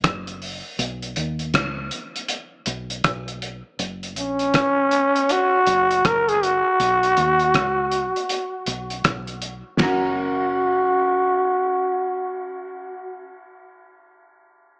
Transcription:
0.04 fingered electric bass F#1, kick, cross-stick, closed hi-hat
0.27 closed hi-hat
0.42 open hi-hat
0.79 fingered electric bass B1, closed hi-hat
1.02 closed hi-hat
1.16 fingered electric bass D#2, closed hi-hat
1.39 closed hi-hat
1.54 fingered electric bass C#2, kick, cross-stick, closed hi-hat
1.91 closed hi-hat
2.16 closed hi-hat
2.28 closed hi-hat
2.66 fingered electric bass B1, closed hi-hat
2.90 closed hi-hat
3.04 fingered electric bass B1, kick, cross-stick, closed hi-hat
3.28 closed hi-hat
3.42 closed hi-hat
3.79 fingered electric bass F#1, closed hi-hat
4.03 closed hi-hat
4.16 fingered electric bass A#1, trombone C#4, closed hi-hat
4.39 closed hi-hat
4.54 fingered electric bass G#1, kick, cross-stick, closed hi-hat
4.91 closed hi-hat
5.16 closed hi-hat
5.29 trombone F#4, closed hi-hat
5.67 fingered electric bass F#1, closed hi-hat
5.91 closed hi-hat
6.05 fingered electric bass F#1, trombone A#4, kick, cross-stick, closed hi-hat
6.29 trombone G#4, closed hi-hat
6.43 trombone F#4, closed hi-hat
6.80 fingered electric bass B1, closed hi-hat
7.03 closed hi-hat
7.17 fingered electric bass D#2, closed hi-hat
7.39 closed hi-hat
7.54 fingered electric bass C#2, kick, cross-stick, closed hi-hat
7.92 closed hi-hat
8.16 closed hi-hat
8.29 closed hi-hat
8.66 fingered electric bass B1, closed hi-hat
8.90 closed hi-hat
9.04 fingered electric bass B1, kick, cross-stick, closed hi-hat
9.27 closed hi-hat
9.42 closed hi-hat
9.78 fingered electric bass F#1, clean electric guitar C#4 F#4, trombone F#4, kick, snare, ride bell
9.83 clean electric guitar A#4

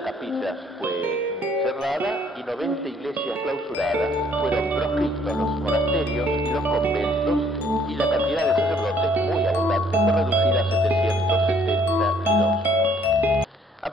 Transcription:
0.26 pipe organ C4
0.84 clean electric guitar C5
1.03 clean electric guitar A#4, vibraphone A#4
1.42 clean electric guitar G4, vibraphone C#5
1.81 vibraphone F#5
2.00 clean electric guitar F#4
2.58 pipe organ C#4
3.17 clean electric guitar C#5
3.36 vibraphone A4, clean electric guitar A4
3.75 double bass D2, vibraphone D5
3.94 clean electric guitar A4
4.14 vibraphone A5
4.33 clean electric guitar D5
4.52 clean electric guitar F#4
4.71 clean electric guitar D5
4.91 pipe organ D4
5.30 pipe organ A3, vibraphone A5
5.68 vibraphone C#5, clean electric guitar D5
5.88 clean electric guitar C#5
6.07 vibraphone D5
6.27 clean electric guitar A4
6.46 vibraphone A5
6.65 clean electric guitar D5
6.85 clean electric guitar F#4
7.04 clean electric guitar D5
7.23 pipe organ D4
7.61 pipe organ A3, vibraphone A5
8.00 vibraphone C#5, clean electric guitar D5
8.19 clean electric guitar C#5
8.39 double bass F#2, vibraphone E5
8.58 clean electric guitar G#4
8.77 vibraphone G#5
8.97 clean electric guitar E5
9.16 clean electric guitar F#4
9.36 clean electric guitar E5
9.55 pipe organ E4, vibraphone C#6
9.93 pipe organ G#3, clean electric guitar E5, vibraphone G#5
10.32 vibraphone C#5, clean electric guitar E5
10.52 clean electric guitar C#5
10.71 vibraphone E5
10.91 clean electric guitar G#4
11.10 vibraphone G#5
11.29 clean electric guitar E5
11.49 clean electric guitar F#4
11.68 clean electric guitar E5
11.87 pipe organ E4, vibraphone C#6
12.26 pipe organ G#3, clean electric guitar E5, vibraphone G#5
12.65 vibraphone C#5, clean electric guitar E5
12.85 clean electric guitar C#5
13.03 double bass C#2, vibraphone E5
13.23 clean electric guitar G#4

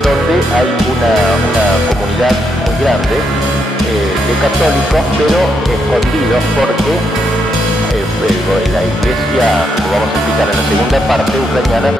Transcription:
0.03 picked electric bass E1, clean electric guitar E2 B2 E3 G3 D4 E4, string machine B4 E5 G5 D6, soft synth lead B4, kick, open hi-hat
0.42 open hi-hat
0.63 soft synth lead C#5
0.79 picked electric bass E1, soft synth lead A4, snare, open hi-hat
1.16 picked electric bass E1, clean electric guitar E2 B2 E3 G3 D4 E4, open hi-hat
1.54 picked electric bass E1, soft synth lead B4, open hi-hat
1.91 picked electric bass E1, kick, open hi-hat
2.29 picked electric bass E1, soft synth lead E5, snare, open hi-hat
2.66 picked electric bass E1, kick, open hi-hat
3.03 picked electric bass C#2, clean electric guitar C#3 F3 G#3 C#4 F4, string machine G#4 C#5 F5 C#6, kick, open hi-hat
3.07 soft synth lead C#5
3.42 open hi-hat
3.79 picked electric bass C#2, snare, open hi-hat
4.15 picked electric bass C#2, clean electric guitar C#3 F3 G#3 C#4 F4, soft synth lead D#5, open hi-hat
4.54 picked electric bass C#2, soft synth lead F5, open hi-hat
4.91 picked electric bass C#2, kick, open hi-hat
5.11 snare
5.28 picked electric bass C#2, soft synth lead G#4, snare, open hi-hat
5.65 picked electric bass C#2, kick, open hi-hat
6.02 picked electric bass A1, clean electric guitar A2 E3 B3 C#4 E4, distorted electric guitar A3, string machine A4 E5 B5, soft synth lead B4, kick, open hi-hat
6.40 open hi-hat
6.59 soft synth lead C#5
6.78 picked electric bass A1, soft synth lead A4, snare, open hi-hat
7.15 picked electric bass A1, clean electric guitar A2 E3 B3 C#4 E4, distorted electric guitar A3, open hi-hat
7.52 picked electric bass A1, soft synth lead B4, open hi-hat
7.91 picked electric bass A1, kick, open hi-hat
8.27 picked electric bass A1, soft synth lead C#5, snare, open hi-hat
8.66 picked electric bass A1, kick, open hi-hat
9.02 picked electric bass D2, clean electric guitar D3 A3 D4 F#4, soft synth lead D5, string machine D5 F#5 A5, kick, open hi-hat
9.40 open hi-hat
9.77 picked electric bass D2, snare, open hi-hat
10.15 picked electric bass D2, clean electric guitar D3 A3 D4 F#4, soft synth lead E5, open hi-hat
10.52 picked electric bass D2, soft synth lead F#5, open hi-hat
10.73 snare
10.90 picked electric bass D2, kick, open hi-hat
11.27 picked electric bass D2, soft synth lead A4, snare, open hi-hat
11.65 picked electric bass F#2, kick, open hi-hat

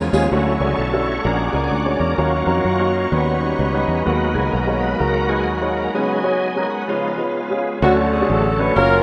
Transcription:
Already playing: tonewheel organ F3 B3 C#4 G#4, saxophone section G#3 B3 F4
0.13 fingered electric bass D#2, upright piano G#3 C#4 F4 G#4, tambourine
0.31 fingered electric bass D2, upright piano D3 A3 D4 F#4 C#5, tonewheel organ F#3 A3 C#4 E4 F#4, string section C#5 F#5 A5 C#6
0.60 fingered electric bass C#2, upright piano A3 D4 F#4 C#5, tonewheel organ G#4
0.78 fingered electric bass B1, tonewheel organ A4
0.92 upright piano A3 D4 F#4 A4
1.06 tonewheel organ C#5
1.24 fingered electric bass A#1, upright piano A#2 G#3 D4 F#4 A#4, tonewheel organ G#3 C#4 D4 F#4 A#4, string section G#5 A#5 D6
1.52 fingered electric bass C#2, upright piano G#3 D4 F#4 A#4, tonewheel organ G#4
1.71 fingered electric bass D2, tonewheel organ F#4
1.85 upright piano G#3 D4 F#4 C#5
2.00 fingered electric bass E2, tonewheel organ A#4
2.17 fingered electric bass D#2, upright piano D#3 A#3 D#4 F#4 C#5, tonewheel organ F#3 A#3 C#4 F4 F#4, string section C#5 D#5 C#6
2.46 fingered electric bass F2, upright piano A#3 D#4 F#4 C#5
2.64 fingered electric bass F#2, tonewheel organ F#4
2.79 upright piano A#3 D#4 F#4 C#5
2.93 tonewheel organ F4
3.11 fingered electric bass D#2, upright piano D#3 G3 C#4 D#4 B4, tonewheel organ G3 B3 C#4 F#4, string section F#5 B5
3.39 upright piano G3 C#4 D#4 B4
3.59 fingered electric bass C#2
3.73 upright piano G3 C#4 D#4 B4
3.88 fingered electric bass E2
4.05 fingered electric bass D#2, upright piano D#3 G#3 D#4 F#4 B4, tonewheel organ F#3 A#3 B3 F#4, string section F#5 G#5
4.34 fingered electric bass C#2, upright piano G#3 D#4 F#4 B4, tonewheel organ G#4
4.52 fingered electric bass B1, tonewheel organ A#4
4.67 upright piano G#3 D#4 F#4 C#5
4.81 tonewheel organ B4
4.99 fingered electric bass C#2, upright piano G#3 D#4 F#4 A#4, tonewheel organ F#4 A#4
5.28 upright piano G#3 D#4 F#4 B4, tonewheel organ G#4
5.47 fingered electric bass D#2, tonewheel organ F#4
5.61 upright piano G#3 D#4 F#4 C#5
5.77 tonewheel organ A#4
5.94 upright piano C#3 G#3 C#4 F#4 B4, tonewheel organ F#3 B3 D#4 G#4, string section C#5
6.23 upright piano G#3 C#4 F#4 C#5
6.42 tonewheel organ G#4
6.56 upright piano G#3 C#4 F#4 A#4
6.70 tonewheel organ F#4
6.88 upright piano C#3 G#3 C#4 F4 B4, tonewheel organ F3 G#3 B3 D#4 F4, string section C#5 F5
7.17 upright piano G#3 C#4 F4 B4
7.50 upright piano G#3 C#4 F4 G#4
7.82 fingered electric bass D2, tonewheel organ D3 F#3 A3 C#4 A4, upright piano D3 A3 C#4 D4 F#4 C#5, saxophone section A3 C#4 F#4
8.13 saxophone section G#4
8.21 upright piano A3 C#4 D4 F#4 G#4
8.30 fingered electric bass A1, saxophone section A4
8.58 upright piano A3 C#4 D4 F#4 B4, saxophone section C#5
8.76 fingered electric bass F#1, tonewheel organ F#3 A#3 C#4 F4 A#4, upright piano A#3 C#4 F4 F#4 C#5, saxophone section C#4 F4 A#4

